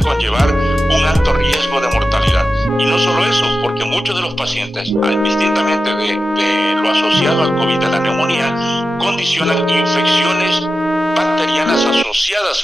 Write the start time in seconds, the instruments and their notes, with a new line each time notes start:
Already playing: fingered electric bass A#1, tine electric piano F#3 C#4 F4 G#4 A#4
0.01 flugelhorn A#4, kick, closed hi-hat
0.35 tine electric piano F3 C#4
0.40 fingered electric bass F1, tine electric piano D#4 G#4, flugelhorn C#5, kick, closed hi-hat
0.46 tine electric piano A4
0.78 closed hi-hat
1.15 fingered electric bass F#1, flugelhorn B4, kick, closed hi-hat
1.53 finger snap, closed hi-hat
1.57 flugelhorn C#5
1.91 fingered electric bass G#1, closed hi-hat
2.27 kick, closed hi-hat
2.62 tine electric piano A#2 A#3
2.67 tine electric piano C#4 G#4, flugelhorn G#4
2.73 tine electric piano C5
4.88 tine electric piano G#3 D#4
4.93 flugelhorn D#4, tine electric piano G4 A#4
4.98 tine electric piano C5
6.07 flugelhorn D#4
7.14 tine electric piano C#3 F#3
7.19 flugelhorn C4, tine electric piano F4 G#4
7.25 tine electric piano A#4
8.35 flugelhorn A#3
9.40 tine electric piano F3 D#4
9.45 flugelhorn D#4, tine electric piano G#4 A4
9.51 tine electric piano C#5
10.61 flugelhorn D#4
11.66 tine electric piano A#3 F4
11.71 flugelhorn C#4, tine electric piano G#4 C5
11.77 tine electric piano A#4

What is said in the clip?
conllevar un alto riesgo de mortalidad. Y no solo eso, porque muchos de los pacientes, distintamente de, de lo asociado al COVID, de la neumonía, condicionan infecciones bacterianas asociadas